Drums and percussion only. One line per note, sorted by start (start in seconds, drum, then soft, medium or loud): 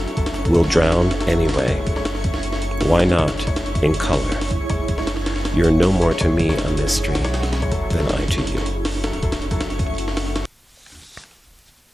0.08 closed hi-hat soft
0.17 kick medium
0.17 closed hi-hat medium
0.26 snare loud
0.26 closed hi-hat medium
0.36 closed hi-hat soft
0.45 kick medium
0.45 closed hi-hat medium
0.55 kick medium
0.55 closed hi-hat medium
0.64 snare medium
0.73 closed hi-hat medium
0.83 snare soft
0.92 snare loud
0.92 closed hi-hat medium
1.02 snare soft
1.11 snare loud
1.11 closed hi-hat medium
1.21 snare loud
1.21 closed hi-hat medium
1.30 closed hi-hat medium
1.49 snare medium
1.49 closed hi-hat medium
1.54 snare medium
1.54 closed hi-hat medium
1.59 snare loud
1.59 closed hi-hat medium
1.68 kick loud
1.68 closed hi-hat medium
1.87 kick medium
1.87 closed hi-hat medium
1.96 snare soft
2.05 snare loud
2.05 closed hi-hat medium
2.15 snare soft
2.24 kick loud
2.24 closed hi-hat medium
2.34 snare medium
2.43 closed hi-hat medium
2.52 snare soft
2.62 closed hi-hat medium
2.81 snare loud
2.81 open hi-hat medium
3.00 snare loud
3.00 closed hi-hat medium
3.09 closed hi-hat soft
3.19 kick medium
3.19 closed hi-hat medium
3.28 snare loud
3.28 closed hi-hat medium
3.37 closed hi-hat soft
3.47 kick medium
3.47 closed hi-hat medium
3.56 snare loud
3.56 closed hi-hat medium
3.66 closed hi-hat soft
3.75 kick medium
3.75 closed hi-hat medium
3.94 closed hi-hat medium
4.04 snare soft
4.13 snare loud
4.13 open hi-hat medium
4.32 snare loud
4.32 closed hi-hat medium
4.41 snare loud
4.41 open hi-hat medium
4.51 kick medium
4.51 closed hi-hat medium
4.70 kick loud
4.70 closed hi-hat medium
4.88 kick medium
4.88 closed hi-hat medium
4.98 snare soft
5.07 snare loud
5.07 closed hi-hat medium
5.17 snare soft
5.26 snare loud
5.26 closed hi-hat medium
5.36 snare medium
5.45 snare loud
5.45 closed hi-hat medium
5.64 closed hi-hat medium
5.83 snare loud
5.83 open hi-hat medium
6.02 closed hi-hat medium
6.11 snare soft
6.21 kick loud
6.21 closed hi-hat medium
6.39 kick medium
6.39 closed hi-hat medium
6.49 snare soft
6.58 snare loud
6.58 closed hi-hat medium
6.68 closed hi-hat soft
6.77 closed hi-hat medium
6.87 snare soft
6.96 closed hi-hat medium
7.15 snare loud
7.15 closed hi-hat medium
7.25 snare loud
7.25 closed hi-hat medium
7.34 snare loud
7.34 closed hi-hat medium
7.43 snare loud
7.43 closed hi-hat medium
7.53 snare loud
7.53 closed hi-hat medium
7.62 kick medium
7.62 closed hi-hat medium
7.72 kick loud
7.72 closed hi-hat medium
7.90 kick medium
7.90 closed hi-hat medium
8.00 snare soft
8.09 snare loud
8.09 closed hi-hat medium
8.19 snare soft
8.28 kick medium
8.28 closed hi-hat medium
8.38 snare medium
8.47 closed hi-hat medium
8.57 snare soft
8.66 closed hi-hat medium
8.85 snare loud
8.85 open hi-hat medium
9.04 snare loud
9.04 closed hi-hat medium
9.13 closed hi-hat soft
9.23 kick medium
9.23 closed hi-hat medium
9.32 snare loud
9.32 closed hi-hat medium
9.42 closed hi-hat soft
9.51 kick medium
9.51 closed hi-hat medium
9.61 snare loud
9.61 closed hi-hat medium
9.70 closed hi-hat soft
9.79 kick medium
9.79 closed hi-hat medium
9.98 closed hi-hat medium
10.08 snare soft
10.17 snare loud
10.17 open hi-hat medium
10.36 snare loud
10.36 closed hi-hat medium